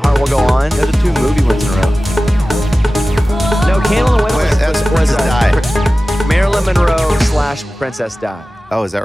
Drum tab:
CC |----------------|----------------|----------------|----------------|
RD |x-x-x-x-x-x-x-x-|x-x-x-x-x-x-x-x-|x-x-x-x-x-x-x-x-|x-x-x-x-x-x-x-x-|
HH |xxoxxxoxxxoxxxox|xxoxxxoxxxoxxxoo|xxoxxxoxxxoxxxox|xxoxxxoxxxoxxxoo|
SD |-r--r--r--r--r--|r--r--r--r--r--r|--r--r--r--r--r-|-r--r--r--r--r--|
BD |o---o---o---o---|o---o---o---o---|o---o---o---o---|o---o---o---o---|

CC |x---------------|
RD |----------------|
HH |----------------|
SD |o---------------|
BD |o---------------|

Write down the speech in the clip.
Heart Will Go On. Those are two movie ones in a row. No, Candle in the Wind Wait, was, that's was, was Princess uh, Di. Pr- Marilyn Monroe slash Princess Di. Oh, is that